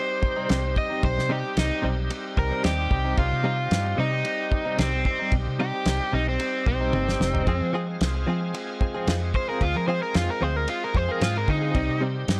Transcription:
Already playing: tonewheel organ G3 C4 D#4 G4, overdriven electric guitar C5
0.22 muted clean electric guitar stroke, kick
0.36 clean electric guitar C3 G3 C4 D#4
0.49 fingered electric bass C2, clean electric guitar C3 G3 C4 D#4, snare, ride bell
0.64 muted clean electric guitar stroke
0.76 overdriven electric guitar D#5, muted clean electric guitar stroke, kick
0.90 clean electric guitar G3 C4 D#4
1.03 fingered electric bass B1, overdriven electric guitar C5, kick, ride bell
1.17 fingered electric bass C3, muted clean electric guitar stroke, snare
1.29 clean electric guitar C3 G3 C4 D#4, overdriven electric guitar G4
1.44 muted clean electric guitar stroke
1.57 fingered electric bass C2, overdriven electric guitar D#4, snare, ride bell
1.71 muted clean electric guitar stroke
1.82 fingered electric bass B1, clean electric guitar C3 G3 C4 D#4
2.10 muted clean electric guitar stroke, ride bell
2.37 fingered electric bass C2, overdriven electric guitar A#4, muted clean electric guitar stroke, kick
2.51 clean electric guitar C3 G3 C4 D#4
2.63 fingered electric bass D#2, clean electric guitar C3 G3 C4 D#4, overdriven electric guitar G4, snare, ride bell
2.90 fingered electric bass C2, muted clean electric guitar stroke, kick
3.04 clean electric guitar G3 C4 D#4
3.17 fingered electric bass C2, tonewheel organ G3 C4 D#4 G4, overdriven electric guitar F4, kick, ride bell
3.31 fingered electric bass C3, muted clean electric guitar stroke
3.43 clean electric guitar C3 G3 C4 D#4
3.59 muted clean electric guitar stroke
3.71 fingered electric bass G2, snare, ride bell
3.85 muted clean electric guitar stroke
3.97 clean electric guitar C3 G3 C4 D#4, fingered electric bass C3, overdriven electric guitar D#4
4.25 muted clean electric guitar stroke, ride bell
4.51 muted clean electric guitar stroke, kick
4.65 clean electric guitar C3 G3 C4 D#4
4.77 fingered electric bass C2, clean electric guitar C3 G3 C4 D#4, overdriven electric guitar C4, snare, ride bell
4.92 muted clean electric guitar stroke
5.05 overdriven electric guitar C4, muted clean electric guitar stroke, kick
5.19 clean electric guitar G3 C4 D#4
5.32 fingered electric bass B1, kick, ride bell
5.47 fingered electric bass C3, muted clean electric guitar stroke
5.59 clean electric guitar C3 G3 C4 D#4, overdriven electric guitar G4
5.74 muted clean electric guitar stroke
5.86 fingered electric bass C2, snare, ride bell
6.01 muted clean electric guitar stroke
6.13 fingered electric bass B1, clean electric guitar C3 G3 C4 D#4, overdriven electric guitar D#4
6.27 overdriven electric guitar C4, muted clean electric guitar stroke
6.40 muted clean electric guitar stroke, ride bell
6.66 fingered electric bass B1, overdriven electric guitar C4, muted clean electric guitar stroke, kick
6.81 clean electric guitar C3 G3 C4 D#4
6.92 fingered electric bass G1, clean electric guitar C3 G3 C4 D#4, high tom
7.07 muted clean electric guitar stroke, snare
7.20 fingered electric bass F1, muted clean electric guitar stroke, snare
7.34 clean electric guitar G3 C4 D#4, floor tom
7.46 fingered electric bass F2, clean electric guitar F3 C4 F4 G#4, tonewheel organ G#3 C4 F4 G#4, kick, ride bell
7.61 fingered electric bass F3, muted clean electric guitar stroke
7.73 clean electric guitar F3 C4 F4 G#4
7.88 muted clean electric guitar stroke
8.01 fingered electric bass C2, snare, ride bell
8.15 muted clean electric guitar stroke
8.27 clean electric guitar F3 C4 F4 G#4, fingered electric bass F3
8.41 muted clean electric guitar stroke
8.54 muted clean electric guitar stroke, ride bell
8.81 muted clean electric guitar stroke, kick
8.95 clean electric guitar F3 C4 F4 G#4
9.06 fingered electric bass F2, clean electric guitar F3 C4 F4 G#4, snare, ride bell
9.22 muted clean electric guitar stroke
9.34 overdriven electric guitar C5, muted clean electric guitar stroke, kick
9.49 clean electric guitar C4 F4 G#4, overdriven electric guitar A#4
9.61 fingered electric bass D2, overdriven electric guitar F4, kick, ride bell
9.75 fingered electric bass F3, overdriven electric guitar A#4, muted clean electric guitar stroke
9.88 clean electric guitar F3 C4 F4 G#4, overdriven electric guitar C5
10.03 overdriven electric guitar A#4, muted clean electric guitar stroke
10.14 fingered electric bass F2, overdriven electric guitar F4, snare, ride bell
10.29 overdriven electric guitar A#4, muted clean electric guitar stroke
10.41 fingered electric bass D2, clean electric guitar F3 C4 F4 G#4, overdriven electric guitar C5
10.56 overdriven electric guitar A#4, muted clean electric guitar stroke
10.68 overdriven electric guitar F4, muted clean electric guitar stroke, ride bell
10.84 overdriven electric guitar A#4
10.95 fingered electric bass F2, overdriven electric guitar C5, muted clean electric guitar stroke, kick
11.09 clean electric guitar F3 C4 F4 G#4, overdriven electric guitar A#4
11.20 fingered electric bass G#2, clean electric guitar F3 C4 F4 G#4, overdriven electric guitar F4, snare, ride bell
11.36 overdriven electric guitar A#4, muted clean electric guitar stroke
11.48 fingered electric bass D3, overdriven electric guitar D#4, muted clean electric guitar stroke, kick
11.62 clean electric guitar C4 F4 G#4
11.74 fingered electric bass C2, clean electric guitar C3 G3 C4 D#4, tonewheel organ G3 C4 D#4 G4, kick, ride bell
11.88 fingered electric bass C3, muted clean electric guitar stroke
12.01 clean electric guitar C3 G3 C4 D#4
12.28 fingered electric bass G2, snare, ride bell

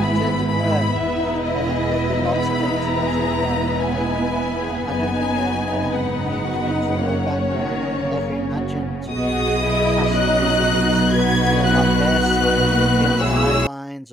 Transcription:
Already playing: double bass section G#1, cello section G#2, viola section B3, violin section B4
0.02 viola section E4, violin section E4 B5
0.27 violin section B3
0.49 violin section G#3 B5
0.75 violin section B3
0.96 double bass section E1, cello section E2, viola section B3, violin section B3 B4 E5
1.21 violin section D#4
1.44 violin section E4 D#5
1.70 violin section G#4
1.90 violin section E4
2.14 violin section D#4
2.36 violin section B3 B5
2.61 violin section D#4
2.84 violin section E4 A#5
3.08 violin section G#4
3.32 violin section E4
3.56 violin section D#4
3.79 violin section B3 G#5
4.04 violin section D#4
4.31 violin section E4
4.60 violin section G#4
4.87 double bass section F#1, cello section F#2, violin section B3 G#5, viola section D#4
5.14 violin section D#4
5.40 violin section F#4
5.67 violin section D#4
5.92 cello section G#2, violin section B3 F#5
6.18 violin section D#4
6.46 cello section F#2, violin section F#4
6.71 violin section D#4
6.98 viola section A#3 C#4, violin section A#3 C#5
7.24 violin section C#4
7.51 cello section D#3, violin section F#4
7.77 violin section C#4
8.04 cello section C#3, violin section A#3
8.30 violin section C#4
8.55 violin section F#4
8.82 violin section C#4
9.07 double bass section B1, cello section B2, viola section B3 G#4, violin section F#4 D#5 D#6
9.62 violin section E4
10.12 viola section C#4 F#4, violin section D#4 F#6
10.63 viola section D#4
11.12 viola section D#4, violin section F#4 B4 G#6
11.64 violin section F#6
12.17 viola section B3 D#4, violin section F#4 B4
12.68 viola section A#3
13.19 double bass section B1, cello section B2, viola section G#3 E4, violin section G#4 C#5 E6

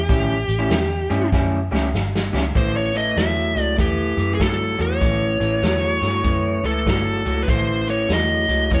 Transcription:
Already playing: lead electric guitar G4
0.09 fingered electric bass A1, clean electric guitar A2 G3 C#4 E4, kick, closed hi-hat
0.48 fingered electric bass A1, closed hi-hat
0.59 clean electric guitar A2 G3 C#4 E4
0.70 fingered electric bass E2, snare, closed hi-hat
1.10 fingered electric bass G2, clean electric guitar A2 G3 C#4 E4, closed hi-hat
1.32 fingered electric bass F#2, clean electric guitar A2 G3 C#4 E4, kick, snare
1.71 fingered electric bass C#2, clean electric guitar A2 G3 C#4 E4, snare
1.93 fingered electric bass G1, snare
2.15 snare
2.33 fingered electric bass C#2, clean electric guitar A2 G3 C#4 E4, snare
2.44 muted clean electric guitar stroke
2.55 fingered electric bass A1, clean electric guitar A2 E3, lead electric guitar C5, kick, closed hi-hat
2.77 lead electric guitar C#5
2.94 clean electric guitar A2 E3, lead electric guitar D#5, closed hi-hat
3.16 fingered electric bass E2, clean electric guitar A2 F#3, lead electric guitar E5, snare, closed hi-hat
3.55 fingered electric bass C#2, clean electric guitar A2 F#3, closed hi-hat
3.62 lead electric guitar D5
3.78 fingered electric bass E2, clean electric guitar A2 E3, lead electric guitar G4, kick, closed hi-hat
4.17 fingered electric bass F#2, clean electric guitar A2 E3, closed hi-hat
4.35 lead electric guitar G#4
4.39 fingered electric bass G2, clean electric guitar A2 F#3, lead electric guitar A4, kick, snare, closed hi-hat
4.78 fingered electric bass E2, clean electric guitar A2 F#3, lead electric guitar C#5, closed hi-hat
5.01 fingered electric bass A1, clean electric guitar A2 E3, kick, snare, closed hi-hat
5.40 fingered electric bass A1, clean electric guitar A2 E3, closed hi-hat
5.62 fingered electric bass E2, clean electric guitar A2 F#3, snare, closed hi-hat
6.02 fingered electric bass G2, clean electric guitar A2 F#3, snare, closed hi-hat
6.24 fingered electric bass F#2, clean electric guitar A2 E3, kick, closed hi-hat
6.63 fingered electric bass C#2, clean electric guitar A2 E3, lead electric guitar A4, closed hi-hat
6.86 fingered electric bass G1, clean electric guitar A2 F#3, kick, snare, closed hi-hat
7.25 fingered electric bass C#2, clean electric guitar A2 F#3, closed hi-hat
7.43 lead electric guitar B4
7.48 fingered electric bass A1, clean electric guitar A2 E3, lead electric guitar C5, kick, snare, closed hi-hat
7.87 clean electric guitar A2 E3, lead electric guitar C#5, closed hi-hat
8.09 fingered electric bass E2, clean electric guitar A2 F#3, snare, closed hi-hat
8.13 lead electric guitar D#5
8.48 fingered electric bass C#2, clean electric guitar A2 F#3, closed hi-hat
8.71 fingered electric bass E2, clean electric guitar A2 E3, lead electric guitar C#5, kick, closed hi-hat

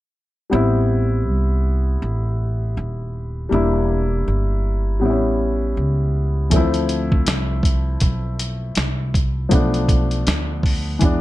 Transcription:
0.50 upright bass A1, upright piano G3 B3 C4
0.54 upright piano E4
1.27 upright bass C2
2.02 upright bass A1
2.77 upright bass D#1
3.49 upright bass E1, upright piano G3 A#3 D4
3.54 upright piano E4
4.28 upright bass G1
5.00 upright bass A1, upright piano G3 B3 C4
5.05 upright piano E4
5.10 upright piano C#4
5.77 upright bass C#2
6.50 upright bass D2, upright piano E3 A3 C4, kick, closed hi-hat
6.56 upright piano F3 E4
6.74 closed hi-hat
6.89 closed hi-hat
7.12 kick
7.27 upright bass C2, snare, closed hi-hat
7.63 kick, closed hi-hat
8.00 upright bass B1, kick, closed hi-hat
8.39 closed hi-hat
8.75 upright bass C2, snare, closed hi-hat
9.14 kick, closed hi-hat
9.49 upright bass B1, upright piano F3 A3 B3, kick, closed hi-hat
9.54 upright piano D4
9.74 closed hi-hat
9.89 kick, closed hi-hat
10.11 closed hi-hat
10.27 upright bass D2, snare, closed hi-hat
10.63 kick, open hi-hat
10.99 upright bass E2, upright piano E3 G#3 B3, kick, closed hi-hat
11.04 upright piano D4

